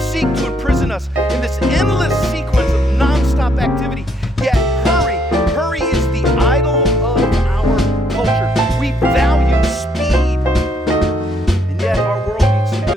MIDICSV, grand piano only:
0, 0, Header, 1, 2, 480
1, 0, Start_track
1, 0, Tempo, 462963
1, 857, Time_signature, 4, 2, 24, 8
1, 13415, End_track
2, 0, Start_track
2, 0, Title_t, "Grand piano"
2, 0, Program_c, 0, 0
2, 0, Note_on_c, 0, 63, 59
2, 0, Note_on_c, 0, 66, 55
2, 0, Note_on_c, 0, 72, 85
2, 224, Note_on_c, 0, 48, 66
2, 225, Note_on_c, 0, 54, 61
2, 233, Note_on_c, 0, 58, 60
2, 233, Note_on_c, 0, 65, 72
2, 362, Note_off_c, 0, 48, 0
2, 362, Note_off_c, 0, 54, 0
2, 366, Note_off_c, 0, 58, 0
2, 366, Note_off_c, 0, 65, 0
2, 406, Note_off_c, 0, 66, 0
2, 409, Note_off_c, 0, 63, 0
2, 409, Note_off_c, 0, 72, 0
2, 416, Note_on_c, 0, 70, 66
2, 421, Note_on_c, 0, 66, 45
2, 424, Note_on_c, 0, 63, 42
2, 707, Note_on_c, 0, 53, 58
2, 708, Note_on_c, 0, 49, 63
2, 710, Note_on_c, 0, 60, 55
2, 715, Note_on_c, 0, 65, 74
2, 844, Note_off_c, 0, 49, 0
2, 844, Note_off_c, 0, 53, 0
2, 845, Note_off_c, 0, 60, 0
2, 846, Note_off_c, 0, 70, 0
2, 848, Note_off_c, 0, 65, 0
2, 848, Note_off_c, 0, 66, 0
2, 850, Note_off_c, 0, 63, 0
2, 1200, Note_on_c, 0, 75, 97
2, 1218, Note_on_c, 0, 68, 66
2, 1218, Note_on_c, 0, 72, 68
2, 1641, Note_off_c, 0, 75, 0
2, 1661, Note_off_c, 0, 72, 0
2, 1670, Note_on_c, 0, 49, 59
2, 1671, Note_on_c, 0, 53, 55
2, 1677, Note_on_c, 0, 72, 77
2, 1678, Note_on_c, 0, 60, 58
2, 1682, Note_on_c, 0, 63, 64
2, 1830, Note_off_c, 0, 72, 0
2, 1835, Note_off_c, 0, 60, 0
2, 1839, Note_off_c, 0, 68, 0
2, 1851, Note_on_c, 0, 60, 53
2, 1854, Note_on_c, 0, 68, 74
2, 1857, Note_on_c, 0, 65, 52
2, 2165, Note_off_c, 0, 68, 0
2, 2181, Note_on_c, 0, 68, 59
2, 2182, Note_on_c, 0, 75, 87
2, 2187, Note_on_c, 0, 72, 60
2, 2272, Note_off_c, 0, 49, 0
2, 2273, Note_off_c, 0, 53, 0
2, 2278, Note_off_c, 0, 63, 0
2, 2660, Note_off_c, 0, 75, 0
2, 2664, Note_on_c, 0, 64, 54
2, 2664, Note_on_c, 0, 70, 57
2, 2664, Note_on_c, 0, 73, 76
2, 2756, Note_off_c, 0, 60, 0
2, 2757, Note_off_c, 0, 68, 0
2, 2760, Note_off_c, 0, 65, 0
2, 2760, Note_off_c, 0, 72, 0
2, 3113, Note_off_c, 0, 64, 0
2, 3119, Note_on_c, 0, 49, 55
2, 3120, Note_on_c, 0, 58, 51
2, 3120, Note_on_c, 0, 60, 53
2, 3128, Note_on_c, 0, 64, 60
2, 3718, Note_off_c, 0, 49, 0
2, 3718, Note_off_c, 0, 58, 0
2, 3719, Note_off_c, 0, 60, 0
2, 3723, Note_off_c, 0, 64, 0
2, 3749, Note_on_c, 0, 49, 61
2, 3755, Note_on_c, 0, 58, 55
2, 3760, Note_on_c, 0, 60, 52
2, 3763, Note_on_c, 0, 67, 66
2, 4042, Note_off_c, 0, 49, 0
2, 4045, Note_off_c, 0, 58, 0
2, 4047, Note_off_c, 0, 60, 0
2, 4049, Note_off_c, 0, 67, 0
2, 4529, Note_off_c, 0, 70, 0
2, 4529, Note_off_c, 0, 73, 0
2, 4570, Note_on_c, 0, 72, 68
2, 4622, Note_off_c, 0, 72, 0
2, 4717, Note_on_c, 0, 76, 83
2, 4727, Note_on_c, 0, 67, 63
2, 4729, Note_on_c, 0, 69, 58
2, 5017, Note_off_c, 0, 76, 0
2, 5039, Note_off_c, 0, 69, 0
2, 5042, Note_on_c, 0, 77, 98
2, 5052, Note_on_c, 0, 72, 58
2, 5055, Note_on_c, 0, 69, 59
2, 5505, Note_on_c, 0, 53, 63
2, 5506, Note_off_c, 0, 67, 0
2, 5510, Note_on_c, 0, 57, 56
2, 5514, Note_on_c, 0, 64, 59
2, 5521, Note_on_c, 0, 67, 74
2, 5532, Note_off_c, 0, 77, 0
2, 5535, Note_off_c, 0, 69, 0
2, 5538, Note_on_c, 0, 74, 98
2, 5551, Note_on_c, 0, 69, 58
2, 5647, Note_off_c, 0, 53, 0
2, 5649, Note_off_c, 0, 57, 0
2, 5651, Note_off_c, 0, 64, 0
2, 5655, Note_off_c, 0, 67, 0
2, 5962, Note_off_c, 0, 72, 0
2, 5974, Note_off_c, 0, 74, 0
2, 6005, Note_off_c, 0, 69, 0
2, 6020, Note_on_c, 0, 69, 56
2, 6020, Note_on_c, 0, 72, 76
2, 6021, Note_on_c, 0, 64, 55
2, 6465, Note_on_c, 0, 50, 70
2, 6470, Note_on_c, 0, 65, 85
2, 6472, Note_on_c, 0, 57, 67
2, 6474, Note_on_c, 0, 59, 64
2, 6501, Note_off_c, 0, 72, 0
2, 6508, Note_on_c, 0, 70, 78
2, 6598, Note_off_c, 0, 69, 0
2, 6599, Note_off_c, 0, 64, 0
2, 6607, Note_off_c, 0, 50, 0
2, 6609, Note_off_c, 0, 65, 0
2, 6610, Note_off_c, 0, 57, 0
2, 6611, Note_off_c, 0, 59, 0
2, 6647, Note_on_c, 0, 69, 86
2, 6648, Note_off_c, 0, 70, 0
2, 6652, Note_on_c, 0, 62, 60
2, 6652, Note_on_c, 0, 65, 66
2, 6969, Note_off_c, 0, 62, 0
2, 6969, Note_off_c, 0, 65, 0
2, 6970, Note_off_c, 0, 69, 0
2, 6984, Note_on_c, 0, 65, 59
2, 6985, Note_on_c, 0, 62, 55
2, 6986, Note_on_c, 0, 69, 74
2, 7417, Note_off_c, 0, 69, 0
2, 7417, Note_on_c, 0, 50, 70
2, 7422, Note_on_c, 0, 56, 63
2, 7427, Note_on_c, 0, 64, 74
2, 7430, Note_on_c, 0, 60, 61
2, 7482, Note_on_c, 0, 67, 61
2, 7484, Note_on_c, 0, 68, 64
2, 7493, Note_on_c, 0, 72, 84
2, 7560, Note_off_c, 0, 62, 0
2, 7560, Note_off_c, 0, 65, 0
2, 7563, Note_off_c, 0, 50, 0
2, 7565, Note_off_c, 0, 56, 0
2, 7568, Note_off_c, 0, 64, 0
2, 7569, Note_off_c, 0, 60, 0
2, 7913, Note_on_c, 0, 50, 66
2, 7919, Note_on_c, 0, 56, 67
2, 7919, Note_on_c, 0, 60, 61
2, 7922, Note_on_c, 0, 62, 73
2, 8375, Note_off_c, 0, 67, 0
2, 8376, Note_off_c, 0, 68, 0
2, 8439, Note_on_c, 0, 76, 82
2, 8450, Note_off_c, 0, 72, 0
2, 8514, Note_off_c, 0, 50, 0
2, 8517, Note_off_c, 0, 56, 0
2, 8517, Note_off_c, 0, 60, 0
2, 8519, Note_off_c, 0, 62, 0
2, 8555, Note_off_c, 0, 76, 0
2, 8570, Note_on_c, 0, 76, 78
2, 8575, Note_on_c, 0, 72, 76
2, 8582, Note_on_c, 0, 79, 96
2, 8881, Note_off_c, 0, 72, 0
2, 8886, Note_off_c, 0, 76, 0
2, 8897, Note_on_c, 0, 72, 68
2, 8899, Note_off_c, 0, 79, 0
2, 8902, Note_on_c, 0, 76, 65
2, 8903, Note_on_c, 0, 81, 108
2, 9348, Note_on_c, 0, 52, 79
2, 9349, Note_on_c, 0, 57, 67
2, 9352, Note_on_c, 0, 60, 67
2, 9360, Note_off_c, 0, 72, 0
2, 9360, Note_on_c, 0, 67, 88
2, 9375, Note_on_c, 0, 72, 71
2, 9380, Note_off_c, 0, 81, 0
2, 9382, Note_on_c, 0, 77, 110
2, 9803, Note_off_c, 0, 76, 0
2, 9848, Note_off_c, 0, 72, 0
2, 9849, Note_off_c, 0, 67, 0
2, 9859, Note_off_c, 0, 77, 0
2, 9863, Note_on_c, 0, 72, 62
2, 9865, Note_on_c, 0, 67, 62
2, 9873, Note_on_c, 0, 76, 106
2, 9950, Note_off_c, 0, 52, 0
2, 9951, Note_off_c, 0, 57, 0
2, 9952, Note_off_c, 0, 60, 0
2, 10344, Note_off_c, 0, 76, 0
2, 10356, Note_on_c, 0, 74, 87
2, 10436, Note_off_c, 0, 72, 0
2, 10437, Note_off_c, 0, 67, 0
2, 10489, Note_off_c, 0, 74, 0
2, 10506, Note_on_c, 0, 66, 63
2, 10508, Note_on_c, 0, 63, 66
2, 10509, Note_on_c, 0, 72, 93
2, 10577, Note_off_c, 0, 72, 0
2, 10816, Note_off_c, 0, 66, 0
2, 10817, Note_off_c, 0, 63, 0
2, 10832, Note_on_c, 0, 66, 57
2, 10833, Note_on_c, 0, 63, 62
2, 10843, Note_on_c, 0, 72, 88
2, 11253, Note_off_c, 0, 63, 0
2, 11260, Note_off_c, 0, 66, 0
2, 11268, Note_on_c, 0, 51, 67
2, 11269, Note_on_c, 0, 63, 60
2, 11273, Note_on_c, 0, 57, 60
2, 11276, Note_on_c, 0, 66, 70
2, 11302, Note_on_c, 0, 69, 61
2, 11305, Note_on_c, 0, 75, 102
2, 11307, Note_off_c, 0, 72, 0
2, 11867, Note_off_c, 0, 51, 0
2, 11868, Note_off_c, 0, 63, 0
2, 11869, Note_off_c, 0, 57, 0
2, 11871, Note_off_c, 0, 66, 0
2, 12200, Note_off_c, 0, 69, 0
2, 12260, Note_on_c, 0, 73, 78
2, 12271, Note_off_c, 0, 75, 0
2, 12384, Note_off_c, 0, 73, 0
2, 12410, Note_on_c, 0, 75, 89
2, 12415, Note_on_c, 0, 72, 65
2, 12419, Note_on_c, 0, 68, 59
2, 12862, Note_off_c, 0, 72, 0
2, 12878, Note_on_c, 0, 72, 62
2, 12879, Note_on_c, 0, 73, 61
2, 12882, Note_on_c, 0, 79, 91
2, 12885, Note_off_c, 0, 75, 0
2, 13299, Note_on_c, 0, 75, 61
2, 13312, Note_off_c, 0, 68, 0
2, 13313, Note_off_c, 0, 79, 0
2, 13338, Note_off_c, 0, 75, 0
2, 13339, Note_off_c, 0, 73, 0
2, 13355, Note_on_c, 0, 73, 59
2, 13357, Note_on_c, 0, 77, 81
2, 13361, Note_on_c, 0, 68, 57
2, 13415, Note_off_c, 0, 68, 0
2, 13415, Note_off_c, 0, 72, 0
2, 13415, Note_off_c, 0, 73, 0
2, 13415, Note_off_c, 0, 77, 0
2, 13415, End_track
0, 0, End_of_file